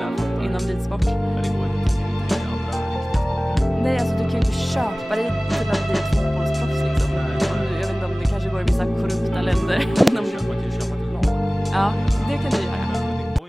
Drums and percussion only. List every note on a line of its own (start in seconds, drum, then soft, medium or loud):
0.17 closed hi-hat soft
0.59 closed hi-hat medium
1.02 kick loud
1.02 closed hi-hat medium
1.43 closed hi-hat medium
1.87 kick medium
1.87 closed hi-hat medium
2.29 snare loud
2.29 closed hi-hat medium
2.72 closed hi-hat soft
3.14 kick medium
3.14 closed hi-hat soft
3.57 kick loud
3.57 closed hi-hat medium
3.98 closed hi-hat soft
4.42 kick medium
4.42 closed hi-hat medium
5.52 snare medium
5.73 snare loud
5.94 snare medium
6.13 kick loud
6.13 closed hi-hat medium
6.54 closed hi-hat medium
6.97 kick medium
6.97 closed hi-hat medium
7.40 snare loud
7.40 closed hi-hat medium
7.83 closed hi-hat soft
8.25 kick medium
8.25 closed hi-hat medium
8.67 kick loud
8.67 closed hi-hat medium
9.10 closed hi-hat medium
9.53 kick medium
9.53 closed hi-hat medium
9.95 snare loud
9.95 closed hi-hat medium
10.38 closed hi-hat soft
10.80 closed hi-hat medium
11.23 kick loud
11.23 closed hi-hat medium
11.65 closed hi-hat soft
12.08 kick medium
12.08 closed hi-hat medium
12.51 snare loud
12.51 closed hi-hat medium
12.94 closed hi-hat soft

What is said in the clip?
inom, inom ridsport. Ja, det går ju typ inte i andra riktiga sporter. Nej, alltså du Ja, kan ju inte ja, köpa dig riktigt. till att Ja, bli ett fotbollsproffs liksom. Nej, Om nej. du, jag vet inte om det kanske går i vissa korrupta länder. Man, man, kan Om köpa, man kan ju köpa ett lag. ja, det kan du göra. Men, men det går